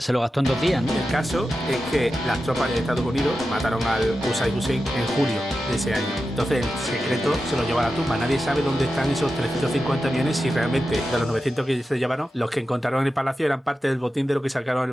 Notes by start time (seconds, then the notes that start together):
0.45 E1 E2 B2 E3, kick, ride
0.67 E1 E2 B2, kick, ride
0.87 C2 C3 G3 C4, snare, ride
1.08 E1 E2 B2, kick, ride
1.29 E1 E2 B2, kick, ride
1.49 E1 E2 B2 E3, kick, ride
1.71 F1 F2 C3 F3, snare, ride
1.92 E1 E2 B2, kick, ride
2.13 E1 E2 B2 E3, kick, ride
2.34 E1 E2 B2, kick, ride
2.55 C2 C3 G3 C4, snare, ride
2.76 E1 E2 B2, kick, ride
2.96 E1 E2 B2, kick, ride
3.17 E1 E2 B2 E3, kick, ride
3.38 F1 F2 C3 F3, snare, ride
3.59 E1 E2 B2, kick, ride
3.80 C2 C3 G3 C4, kick, ride
4.01 C2 C3 G3, kick, ride
4.22 G2 G3 D4 G4, snare, ride
4.44 C2 C3 G3, kick, ride
4.65 C2 C3 G3, kick, ride
4.85 C2 C3 G3 C4, kick, ride
5.07 G2 G3 D4 G4, snare, ride
5.29 ride
5.51 C2 C3 G3 C4, kick, ride
5.73 C2 C3 G3, kick, ride
5.94 G2 G3 D4 G4, snare, ride
6.17 C2 C3 G3, kick, ride
6.40 C2 C3 G3, kick, ride
6.62 C2 C3 G3 C4, kick, ride
6.85 G2 G3 D4 G4, snare
7.00 snare
7.12 snare
7.24 snare
7.32 E1 E2 B2, kick, crash
7.36 E3
7.58 kick, crash
7.71 crash
7.83 kick, crash
7.95 crash
8.07 kick, crash
8.20 crash
8.32 kick, crash
8.44 crash
8.56 kick, crash
8.69 crash
8.80 kick, crash
8.93 crash
9.04 kick, crash
9.17 crash
9.29 kick, crash
9.41 crash
9.55 snare
9.67 snare
9.78 high tom
9.90 high tom
10.02 high tom
10.14 mid tom
10.27 mid tom
10.38 mid tom
10.51 mid tom
10.63 mid tom
10.76 floor tom
10.88 floor tom
10.93 E1 E2 B2 E3, kick, snare, crash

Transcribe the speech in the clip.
Se lo gastó en dos días, ¿no? El caso es que las tropas de Estados Unidos mataron al Qusay Hussein en julio de ese año. Entonces el secreto se lo lleva a la tumba. Nadie sabe dónde están esos 350 millones si realmente de los 900 que se llevaron, los que encontraron en el palacio eran parte del botín de lo que sacaron del